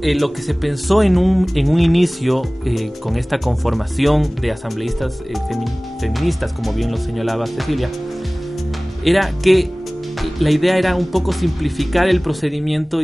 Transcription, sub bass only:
0.03 0.13 C2 medium
0.50 0.62 D2 loud
0.83 1.40 D2 medium
1.46 1.70 A1 loud
1.79 1.91 D2 medium
2.62 2.72 C2 medium
3.08 3.21 D2 medium
3.41 3.98 D2 medium
4.06 4.28 A1 loud
4.37 4.49 D2 medium
5.35 5.47 C2 medium
5.67 5.79 D2 medium
5.99 6.56 D2 medium
6.64 6.87 A1 loud
6.95 7.08 D2 medium
7.78 7.88 C2 medium
8.25 8.37 D2 medium
8.58 9.15 D2 medium
9.22 9.45 A1 medium
9.54 9.66 D2 medium
10.36 10.46 C2 medium
10.83 10.95 D2 medium
11.15 11.72 D2 medium
11.80 12.03 A1 medium
12.11 12.24 D2 medium

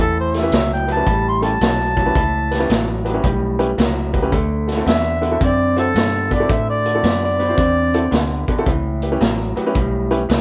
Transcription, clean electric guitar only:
0.00 0.48 A2 medium
0.00 0.49 E3 medium
0.53 0.85 A2 medium
0.53 0.85 F#3 medium
0.88 1.05 A2 medium
0.88 1.05 F#3 medium
1.07 1.57 A2 medium
1.07 1.57 G3 medium
1.61 1.93 A2 medium
1.61 1.94 F#3 loud
1.97 2.13 A2 medium
1.97 2.13 F#3 medium
2.15 2.66 A2 medium
2.15 2.66 E3 medium
2.69 3.02 A2 medium
2.69 3.02 F#3 medium
3.05 3.22 A2 medium
3.05 3.22 F#3 medium
3.23 3.74 A2 medium
3.23 3.74 G3 medium
3.78 4.10 A2 medium
3.78 4.10 F#3 medium
4.13 4.30 A2 medium
4.13 4.31 F#3 medium
4.32 4.83 D3 medium
4.32 4.83 A3 medium
4.86 5.19 D3 medium
4.86 5.19 B3 medium
5.22 5.39 D3 medium
5.22 5.39 B3 medium
5.40 5.91 D3 medium
5.40 5.91 C4 medium
5.95 6.28 D3 medium
5.95 6.28 B3 medium
6.31 6.48 D3 medium
6.31 6.48 B3 medium
6.49 7.00 D3 medium
6.49 7.00 A3 medium
7.03 7.36 D3 medium
7.03 7.36 B3 medium
7.39 7.56 D3 medium
7.39 7.56 B3 medium
7.57 8.08 D3 medium
7.57 8.09 C4 medium
8.11 8.44 D3 medium
8.11 8.44 B3 medium
8.48 8.65 D3 medium
8.48 8.65 B3 medium
8.66 9.17 A2 medium
8.66 9.17 E3 medium
9.21 9.53 A2 medium
9.21 9.53 F#3 medium
9.56 9.73 A2 medium
9.56 9.73 F#3 medium
9.75 10.26 A2 medium
9.75 10.26 G3 medium
10.29 10.40 A2 medium
10.29 10.40 F#3 loud

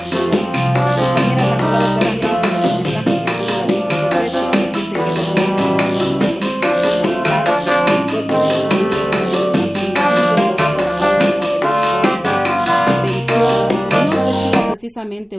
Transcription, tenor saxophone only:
0.13 0.36 C3 medium
0.34 0.76 F3 medium
0.76 0.96 F3 medium
0.97 1.39 F3 medium
1.39 1.59 F3 medium
1.60 1.99 G3 medium
2.24 2.82 A3 medium
3.21 3.29 C3 soft
3.28 3.66 D3 medium
3.64 3.72 D#3 soft
3.70 3.90 F3 medium
3.91 4.10 F3 medium
4.11 4.21 F3 medium
4.33 4.72 F3 medium
4.96 5.15 D3 medium
5.17 6.38 B2 medium
6.63 7.06 F3 medium
7.04 7.25 A3 medium
7.25 7.44 A3 medium
7.46 7.56 F3 medium
7.66 8.05 F3 medium
8.29 8.49 D#3 medium
8.49 9.71 C3 medium
9.96 10.35 F3 medium
10.38 10.47 A#3 medium
10.59 10.65 A3 medium
10.75 10.81 D#3 soft
10.79 11.00 F3 medium
11.01 11.39 F3 medium
11.63 12.01 A3 medium
12.05 12.14 C4 medium
12.25 12.45 B3 medium
12.45 12.65 B3 medium
12.66 13.05 B3 medium
13.28 13.72 D#3 medium
13.70 13.91 G3 medium
13.91 14.00 F3 medium
14.12 14.50 D#3 medium
14.53 14.74 D#3 medium

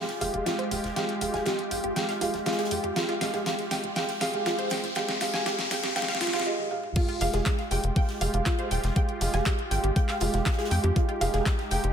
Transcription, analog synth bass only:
0.21 0.29 F1 medium
0.34 0.41 F1 medium
0.71 0.79 D#1 medium
0.84 0.91 F1 medium
1.21 1.29 F1 medium
1.34 1.41 F1 medium
1.71 1.79 G#1 loud
1.84 1.91 G#1 medium
2.21 2.29 F1 medium
2.34 2.41 F1 medium
2.71 2.79 F2 medium
2.84 2.91 F2 medium
3.21 3.29 F1 medium
3.34 3.41 F1 medium
3.71 3.79 F1 medium
3.83 3.91 F1 medium
4.21 4.29 F1 medium
4.33 4.41 F1 medium
4.71 4.79 D#1 loud
4.84 4.91 F1 medium
5.21 5.29 F1 medium
5.33 5.41 F1 medium
5.71 5.79 G#1 medium
5.83 5.91 G#1 medium
6.21 6.29 F1 medium
6.34 6.41 F1 medium
7.21 7.29 F1 loud
7.34 7.41 F1 medium
7.71 7.79 F1 loud
7.84 7.91 F1 medium
8.21 8.29 F1 medium
8.34 8.41 F1 medium
8.71 8.79 D#1 loud
8.84 8.91 F1 medium
9.21 9.29 F1 medium
9.34 9.41 F1 medium
9.71 9.79 G#1 medium
9.84 9.91 G#1 medium
10.21 10.29 F1 medium
10.34 10.41 F1 medium
10.71 10.79 F2 medium
10.84 10.91 F2 medium
11.21 11.29 F1 loud
11.34 11.41 F1 medium
11.71 11.79 F1 medium
11.84 11.91 F1 medium

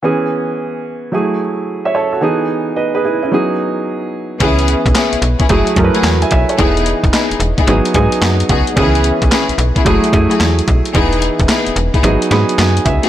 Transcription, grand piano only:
0.03 1.10 E3 medium
0.03 1.11 B3 medium
0.03 1.11 C#4 medium
0.03 1.11 G#4 medium
1.12 2.19 F#3 medium
1.12 2.20 A3 medium
1.12 2.20 E4 medium
1.12 1.40 G#4 medium
1.85 1.93 C#5 medium
1.85 1.94 E5 medium
1.95 2.11 A4 medium
1.95 2.12 C#5 medium
2.13 2.39 F#4 soft
2.13 2.38 A4 medium
2.21 3.28 E3 medium
2.21 3.29 B3 medium
2.21 2.76 D#4 medium
2.21 2.76 G#4 medium
2.76 2.93 B4 medium
2.76 2.93 D#5 medium
2.95 3.03 G#4 medium
2.95 3.04 B4 medium
3.05 3.21 E4 medium
3.05 3.21 G#4 medium
3.23 3.48 C#4 medium
3.23 3.48 E4 medium
3.31 4.38 F#3 medium
3.31 4.39 B3 medium
3.31 4.39 D#4 medium
3.31 4.40 G#4 medium
4.41 5.24 E3 medium
4.41 5.24 B3 medium
4.41 5.24 C#4 medium
4.41 5.24 G#4 medium
5.49 5.73 F#3 medium
5.49 5.73 A3 medium
5.49 5.73 E4 medium
5.49 5.73 G#4 medium
5.76 6.41 F#3 medium
5.76 6.41 A3 medium
5.76 6.42 E4 medium
5.76 5.86 A#4 medium
5.84 6.08 B4 medium
6.22 6.30 E5 medium
6.22 6.31 G#5 medium
6.32 6.48 C#5 medium
6.32 6.48 E5 medium
6.50 6.76 A4 soft
6.50 6.75 C#5 medium
6.58 7.42 E3 medium
6.58 7.42 B3 medium
6.58 7.42 D#4 medium
6.58 7.42 G#4 medium
7.68 7.91 F#3 medium
7.68 7.91 B3 medium
7.68 7.91 D#4 medium
7.68 7.92 G#4 medium
7.94 8.59 F#3 medium
7.94 8.59 B3 medium
7.94 8.59 D#4 medium
7.94 8.60 G#4 medium
7.94 8.20 G#5 medium
8.23 8.48 F#5 medium
8.50 8.75 F#5 medium
8.76 8.85 D#3 medium
8.76 9.60 B3 medium
8.76 9.60 C#4 medium
8.76 9.60 G#4 medium
8.83 9.63 E3 medium
9.85 10.09 F#3 medium
9.85 10.09 A3 medium
9.85 10.09 E4 medium
9.85 10.09 G#4 loud
10.12 10.77 F#3 medium
10.12 10.77 A3 medium
10.12 10.78 E4 medium
10.12 10.78 G#4 medium
10.95 11.78 E3 medium
10.95 11.78 B3 medium
10.95 11.78 D#4 medium
10.95 11.78 G#4 medium
12.04 12.27 F#3 medium
12.04 12.27 B3 medium
12.04 12.28 D#4 medium
12.04 12.28 G#4 medium
12.31 12.95 F#3 medium
12.31 12.96 B3 medium
12.31 12.96 D#4 medium
12.31 12.96 G#4 medium
12.31 12.57 B5 medium
12.58 12.84 G#5 medium
12.85 13.09 E5 medium

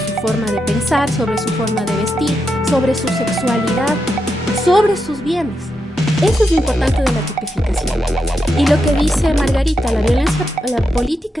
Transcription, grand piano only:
0.00 0.39 D5 medium
0.47 1.19 B4 medium
1.27 1.79 A4 medium
1.87 2.39 A4 medium
2.47 3.00 A4 medium
3.07 3.59 E5 loud
3.67 4.39 B4 medium
4.47 4.67 B4 medium

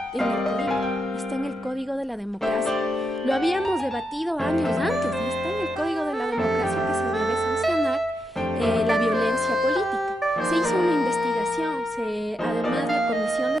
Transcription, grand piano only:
0.00 0.19 G5 medium
0.19 0.66 G3 medium
0.19 0.66 C4 medium
0.19 0.66 F4 medium
0.19 0.67 A#4 medium
0.19 0.44 D#5 medium
0.19 0.31 F5 loud
0.33 0.44 D5 medium
0.46 0.57 D#5 medium
0.59 0.67 F5 medium
0.67 1.62 G3 medium
0.67 1.62 C4 medium
0.67 1.62 F4 medium
0.67 1.62 A#4 medium
0.67 1.63 F5 medium
0.67 0.82 G#5 loud
0.83 1.52 G5 medium
2.41 2.64 A3 medium
2.41 2.64 D4 medium
2.41 2.64 G4 medium
2.41 2.65 C5 medium
2.41 2.66 E5 loud
2.65 3.60 A3 medium
2.65 3.60 D4 medium
2.65 3.60 G4 medium
2.65 3.60 C5 medium
2.65 3.60 D5 loud
3.31 3.42 F#5 medium
3.43 3.54 G5 medium
3.54 3.66 A5 medium
3.65 3.77 A#5 loud
3.80 3.91 G#5 medium
3.91 4.25 A5 medium
4.39 4.62 F2 medium
4.39 4.63 A3 medium
4.39 4.63 D4 medium
4.39 4.63 G4 medium
4.39 4.63 C5 medium
4.39 4.64 E5 medium
4.64 4.74 F2 medium
4.64 4.75 A3 medium
4.64 4.75 D4 medium
4.64 4.75 G4 medium
4.64 4.75 C5 medium
4.64 4.75 E5 medium
4.76 5.71 F2 medium
4.76 5.71 A3 medium
4.76 5.71 D4 medium
4.76 5.71 G4 medium
4.76 5.71 C5 medium
4.76 5.71 E5 medium
6.37 6.62 F2 medium
6.37 6.62 A3 medium
6.37 6.62 D4 medium
6.37 6.62 G4 medium
6.37 6.63 C5 medium
6.37 6.63 E5 medium
6.63 6.74 F2 medium
6.63 6.75 A3 medium
6.63 6.75 D4 medium
6.63 6.75 G4 medium
6.63 6.75 C5 medium
6.63 6.76 G5 medium
6.76 7.70 F2 medium
6.76 7.71 A3 medium
6.76 7.71 D4 medium
6.76 7.71 G4 medium
6.76 7.71 C5 medium
6.76 7.71 E5 medium
8.36 8.60 F2 medium
8.36 8.60 A3 medium
8.36 8.61 D4 medium
8.36 8.61 G4 medium
8.36 8.61 C5 medium
8.36 8.61 G5 medium
8.61 8.74 F2 medium
8.61 8.74 A3 medium
8.61 8.74 D4 medium
8.61 8.75 G4 medium
8.61 8.75 C5 medium
8.61 8.75 E5 medium
8.75 9.70 F2 medium
8.75 9.70 A3 medium
8.75 9.70 D4 medium
8.75 9.71 G4 medium
8.75 9.71 C5 medium
8.75 9.70 E5 medium
10.36 10.61 F3 medium
10.36 10.61 A#3 medium
10.36 10.61 D#4 medium
10.36 10.61 G#4 medium
10.36 10.62 C5 medium
10.63 10.73 F3 medium
10.63 10.73 A#3 medium
10.63 10.74 D#4 medium
10.63 10.74 G#4 medium
10.63 10.74 D5 medium
10.75 11.70 F3 medium
10.75 11.70 A#3 medium
10.75 11.70 D#4 soft
10.75 11.70 G#4 medium
10.75 11.70 D5 medium
12.39 12.62 F3 medium
12.39 12.62 A#3 medium
12.39 12.62 D#4 medium
12.39 12.63 G#4 medium
12.39 12.63 C5 medium
12.63 12.74 F3 medium
12.63 12.74 A#3 medium
12.63 12.74 D#4 medium
12.63 12.75 G#4 medium
12.63 12.76 D5 medium
12.75 13.58 F3 medium
12.75 13.58 A#3 soft
12.75 13.58 D#4 medium
12.75 13.58 G#4 medium
12.75 13.58 D#5 medium

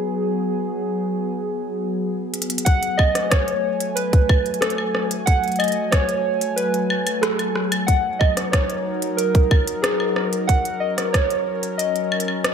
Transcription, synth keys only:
2.65 2.99 F#5 loud
2.97 3.22 D#5 loud
3.23 3.31 D#5 medium
3.30 3.98 C#5 loud
3.96 4.63 B4 loud
4.61 5.07 A4 loud
5.26 5.57 F#5 loud
5.59 5.93 D#5 loud
5.91 6.59 C#5 loud
6.56 7.24 B4 loud
7.21 7.68 A4 medium
7.87 8.21 F#5 loud
8.19 8.33 D#5 loud
8.52 9.20 C#5 loud
9.17 9.79 A#4 medium
9.82 10.28 G#4 medium
10.47 10.82 F#5 loud
10.80 10.94 D#5 loud
11.13 11.75 C#5 medium
11.78 12.53 D#5 medium

